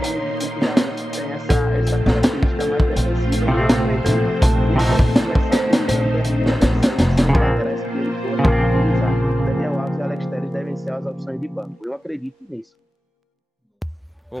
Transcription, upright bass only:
1.50 2.02 A#1 loud
2.06 2.21 A#1 loud
2.96 4.02 A#1 medium
4.06 4.23 A#1 medium
4.42 4.95 A#1 loud
4.99 5.13 A#1 loud
5.89 6.58 A#1 medium
6.62 6.79 A#1 loud
6.98 7.31 F1 loud
7.35 7.56 A#1 loud
8.45 9.50 A#1 medium

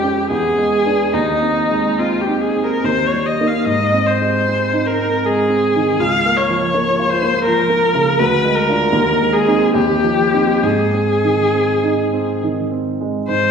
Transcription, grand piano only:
0.00 0.27 F2 soft
0.00 0.33 G#3 soft
0.00 0.04 C#4 soft
0.00 0.31 C#4 soft
0.30 1.10 E2 soft
0.58 1.02 G#3 soft
0.85 1.10 B3 soft
0.85 1.10 D4 soft
1.13 2.80 D#2 soft
1.42 1.87 C4 soft
1.71 2.16 G#3 soft
1.99 2.45 C4 soft
2.27 2.73 D#4 soft
2.55 2.84 C4 soft
2.84 3.63 D#2 soft
3.13 3.56 G3 soft
3.40 3.64 A#3 soft
3.40 3.64 D#4 soft
3.66 5.95 G#2 soft
3.93 4.36 C4 soft
4.21 4.63 G#3 soft
4.48 4.89 C4 soft
4.73 5.15 D#4 soft
4.99 5.40 C4 soft
5.24 5.65 G#3 soft
5.49 5.89 C4 soft
5.75 6.00 D#3 soft
5.99 8.15 C#2 soft
6.26 6.64 A#3 soft
6.49 6.88 F3 soft
6.74 7.13 A#3 soft
6.99 7.37 F4 soft
7.22 7.60 A#3 soft
7.46 7.85 F3 soft
7.70 8.09 A#3 soft
7.95 8.19 C#3 soft
8.20 8.92 D2 soft
8.44 8.84 G#3 soft
8.69 8.91 D4 soft
8.69 8.92 F4 soft
8.92 9.73 D#2 soft
9.21 9.65 G#3 soft
9.47 9.72 C4 soft
9.47 9.73 D#4 soft
9.74 10.60 D#2 soft
10.03 10.50 F3 soft
10.33 10.60 C4 soft
10.33 10.60 D#4 soft
10.62 13.24 G#2 soft
10.93 11.42 C4 soft
11.24 11.72 D#3 soft
11.54 12.02 C4 soft
11.83 12.31 D#4 soft
12.13 12.60 C4 soft
12.43 12.90 D#3 soft
12.71 13.17 C4 soft
13.01 13.28 G#3 soft
13.29 13.50 G#2 soft

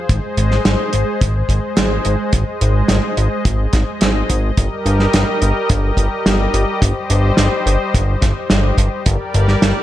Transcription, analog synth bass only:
0.09 0.20 G#1 loud
0.37 0.59 G#1 loud
0.65 0.76 G#1 medium
0.93 1.04 G#1 medium
1.21 1.43 G#1 medium
1.49 1.60 G#1 medium
1.77 1.99 G#1 medium
2.05 2.16 G#1 medium
2.33 2.44 G#1 medium
2.61 2.83 G#1 medium
2.89 3.00 G#1 medium
3.17 3.28 G#1 medium
3.45 3.67 G#1 medium
3.73 3.84 G#1 loud
4.01 4.23 G#1 medium
4.30 4.51 G#1 loud
4.58 4.68 G1 loud
4.86 5.07 G1 loud
5.14 5.25 G1 medium
5.42 5.52 G1 medium
5.70 5.91 G1 medium
5.97 6.08 G1 medium
6.26 6.47 G1 medium
6.54 6.65 G1 medium
6.82 6.93 G1 loud
7.10 7.32 G1 loud
7.38 7.49 G1 medium
7.66 7.77 G1 medium
7.95 8.16 G1 medium
8.22 8.33 G1 medium
8.50 8.72 G1 medium
8.78 8.89 G1 medium
9.06 9.17 G1 medium
9.34 9.56 G1 loud
9.62 9.73 G1 medium

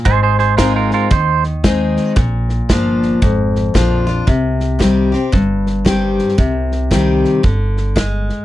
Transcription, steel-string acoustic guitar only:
0.05 1.07 G#2 medium
0.58 1.09 G#3 medium
0.58 1.09 C4 medium
0.58 1.09 D#4 medium
0.58 1.10 G#4 medium
1.11 2.12 D#3 medium
1.64 2.14 G#3 soft
1.64 2.15 C4 medium
1.64 2.15 D#4 medium
1.64 2.15 G#4 medium
2.16 3.18 A#2 medium
2.69 3.20 F3 medium
2.69 3.20 A#3 medium
2.69 3.20 D4 medium
2.69 3.21 F4 medium
3.22 4.23 F2 medium
3.74 4.05 F3 medium
3.74 4.06 A#3 medium
3.74 4.06 D4 medium
3.74 4.06 F4 medium
4.07 4.27 D4 soft
4.07 4.26 F4 medium
4.27 5.28 C3 medium
4.79 5.10 D#3 medium
4.79 5.11 G3 medium
4.79 5.11 C4 medium
4.79 5.11 G4 medium
5.12 5.33 C4 soft
5.12 5.32 G4 soft
5.32 6.34 G2 medium
5.85 6.36 D#3 medium
5.85 6.36 G3 medium
5.85 6.36 C4 medium
5.85 6.36 G4 medium
6.38 7.39 C3 medium
6.91 7.41 D#3 medium
6.91 7.42 G3 medium
6.91 7.42 C4 medium
6.91 7.42 G4 medium
7.43 7.94 D3 medium
7.96 8.45 G#3 medium

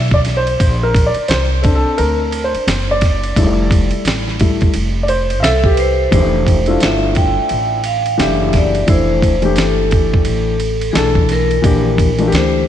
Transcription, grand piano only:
0.00 0.16 E5 medium
0.14 0.19 D5 medium
0.37 0.85 C5 medium
0.83 1.07 A#4 medium
1.06 1.28 D5 medium
1.28 1.76 C5 medium
1.62 3.32 C4 medium
1.62 3.32 D4 medium
1.62 1.74 A4 medium
1.75 1.99 A4 medium
1.98 2.41 A#4 medium
2.44 2.92 C5 medium
2.91 3.90 D5 medium
3.36 4.36 G3 medium
3.36 4.36 A3 medium
3.36 4.36 E4 medium
4.40 4.71 G3 medium
4.40 4.71 A3 soft
4.40 4.71 E4 medium
5.03 5.09 D5 medium
5.09 5.40 C5 medium
5.40 5.67 E5 loud
5.40 5.44 F5 medium
5.65 6.08 G4 medium
6.11 6.55 E3 medium
6.11 6.55 A3 medium
6.11 6.56 D4 medium
6.11 6.56 G4 medium
6.67 7.77 A3 medium
6.67 7.77 D4 medium
6.67 7.77 E4 medium
6.67 7.78 F4 medium
8.18 8.77 E3 medium
8.18 8.77 A3 medium
8.18 8.78 D4 medium
8.18 8.78 G4 medium
8.87 9.30 E3 medium
8.87 9.31 A3 medium
8.87 9.32 D4 medium
8.87 9.32 E4 medium
9.42 10.52 E3 medium
9.42 10.52 A3 medium
9.42 10.53 D4 medium
9.42 10.53 G4 medium
10.93 11.52 E3 medium
10.93 11.53 A3 medium
10.93 11.53 D4 medium
10.93 11.54 A4 medium
11.62 12.06 E3 medium
11.62 12.06 A#3 medium
11.62 12.07 D4 medium
11.62 12.07 G4 medium
12.18 12.68 E3 medium
12.18 12.68 A3 medium
12.18 12.68 D4 medium
12.18 12.26 F4 medium
12.28 12.68 G4 medium

